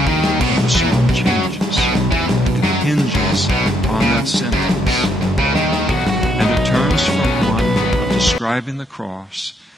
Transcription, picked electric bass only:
0.06 0.39 D#2 medium
0.41 0.58 B1 loud
0.59 0.75 B1 medium
0.75 0.92 E2 medium
0.93 1.09 B1 medium
1.09 1.26 B1 medium
1.28 1.44 F#2 loud
1.78 1.95 B1 loud
1.96 2.11 B1 medium
2.12 2.29 E2 medium
2.30 2.46 B1 medium
2.47 2.63 B1 medium
2.64 2.80 F#2 loud
3.15 3.31 F#1 loud
3.33 3.49 F#1 medium
3.49 3.66 B1 loud
3.67 3.83 F#1 medium
3.84 4.00 F#1 medium
4.01 4.17 C#2 medium
4.52 4.68 F#1 loud
4.71 4.86 F#1 medium
4.87 5.02 B1 medium
5.04 5.20 F#1 medium
5.21 5.37 F#1 medium
5.39 5.54 C#2 loud
5.55 5.86 D#2 loud
5.89 6.04 B1 medium
6.05 6.21 G#1 medium
6.24 6.39 B1 medium
6.40 6.55 G#1 medium
6.57 6.88 B1 medium
6.91 7.06 E2 medium
7.08 7.23 F#2 medium
7.25 7.40 B1 loud
7.42 7.57 G#1 medium
7.59 7.74 B1 medium
7.77 7.92 G#1 medium
7.93 8.24 B1 medium
8.27 8.38 E2 medium

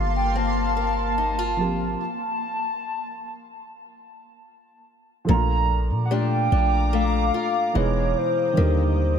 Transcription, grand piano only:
0.00 1.53 F3 medium
0.00 1.54 A#3 medium
0.00 1.55 C4 medium
0.00 1.57 A4 medium
1.57 1.99 F3 medium
1.57 1.99 A#3 medium
1.57 2.00 C4 medium
1.61 2.01 G4 medium
5.25 7.69 F3 medium
5.25 7.70 A3 medium
5.29 7.71 A#3 medium
5.29 7.72 D4 medium
5.33 7.73 F4 medium
7.73 8.57 B2 medium
7.73 8.56 E3 medium
7.73 8.57 G#3 medium
7.73 8.58 D#4 medium
7.78 8.58 G#4 medium
8.53 9.19 D#3 medium
8.53 9.19 G3 medium
8.58 9.19 D3 medium
8.58 9.19 A#3 medium
8.62 9.19 G4 medium

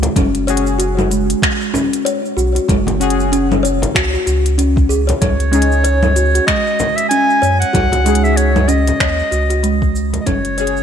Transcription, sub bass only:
0.16 1.35 F#1 loud
2.37 2.59 B1 loud
2.69 3.87 F#1 loud
3.95 4.17 C#2 medium
4.27 5.14 C#2 loud
5.22 6.40 C#2 loud
7.42 7.64 F#2 medium
7.74 8.93 C#2 loud
9.00 9.22 D#2 medium
9.32 10.19 C#2 medium
10.26 10.83 F#1 loud

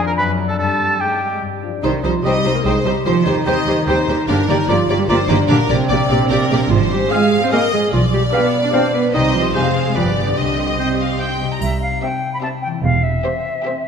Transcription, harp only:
0.00 0.19 F2 medium
0.00 0.78 C4 soft
0.00 0.37 D4 soft
0.00 0.19 G#4 medium
0.00 1.43 C5 medium
0.17 0.60 F#2 medium
0.38 0.61 D4 soft
0.38 0.61 A4 soft
0.59 1.40 G2 soft
0.80 1.43 C4 soft
1.21 1.62 G4 soft
1.42 1.85 G2 medium
1.62 1.85 D4 soft
1.62 3.45 G4 soft
1.83 3.07 C3 soft
2.03 2.84 G3 soft
2.24 2.65 D#4 soft
2.45 3.67 C5 soft
2.66 4.30 D#4 soft
2.86 5.68 G3 soft
3.06 4.29 D#3 soft
3.26 4.07 C4 soft
3.47 3.87 G4 soft
3.68 4.30 C5 soft
3.88 6.73 G4 soft
4.08 4.30 C4 soft
4.29 5.51 G2 medium
4.49 5.28 D3 soft
4.68 5.08 D4 soft
4.89 6.09 A#4 medium
5.09 5.89 D4 soft
5.30 5.51 D3 soft
5.50 6.72 A#2 medium
5.69 6.50 G3 soft
5.90 6.30 D4 medium
6.10 6.72 A#4 medium
6.31 6.72 D4 medium
6.51 6.72 G3 soft
6.72 7.94 G#2 medium
6.91 7.71 G#3 medium
7.11 7.51 F4 medium
7.32 7.94 C5 soft
7.52 8.33 F4 medium
7.73 7.94 G#3 soft
7.93 9.16 B2 medium
8.14 8.94 B3 soft
8.34 8.73 F4 soft
8.54 9.16 D5 soft
8.74 9.16 F4 soft
8.95 9.16 B3 soft
9.15 9.57 C3 medium
9.35 9.57 D#4 soft
9.55 9.98 F2 soft
9.75 10.39 F4 soft
9.75 9.97 G#4 soft
9.95 10.38 G2 soft
10.16 10.39 D4 soft
10.16 11.55 G4 soft
10.38 11.41 C3 soft
10.58 11.39 G3 soft
10.79 11.18 D#4 soft
10.99 13.87 C5 soft
11.19 11.62 D#4 soft
11.41 12.76 C3 soft
11.41 13.87 G3 soft
11.47 12.69 C4 soft
11.51 12.74 E4 soft
11.56 12.78 G4 soft
12.66 13.87 E3 soft
12.71 13.87 C4 soft
12.75 13.87 E4 soft
12.79 13.87 G4 soft

